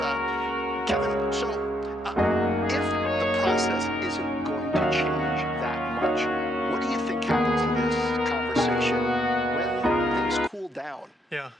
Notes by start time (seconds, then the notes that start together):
Already playing: C#2 C#3 A#3 C#4 F#4 A#4 C#5
0.89 C#2 C#3 G#3 C#4 C#5 F5
2.16 F#1 F#2 A3 A#3 F#4 G#4 D#5
2.20 A#3 D#4
2.62 G#4
3.05 C#5
3.45 A#3 C#4 D#4 F#4 G#4 A#4 F#5
4.73 D#2 D#3 F#3 A#3 C#4 D#4 F#4 C#5 E5
4.82 F5
5.18 F#4
5.61 F4
6.01 A#3 C#4 D#4 F#4 C#5 F5
7.28 D#2 D#3 A#3 B3 G#4 A#4 F#5
7.34 B3
7.74 A#4
8.18 A#4
8.56 B2 B3 G#4 A#4 G#5
8.60 A#3 F#4
9.83 C#2 C#3 B3 F4 D#5 A#5
9.88 D#4 F4 A#4
10.31 B4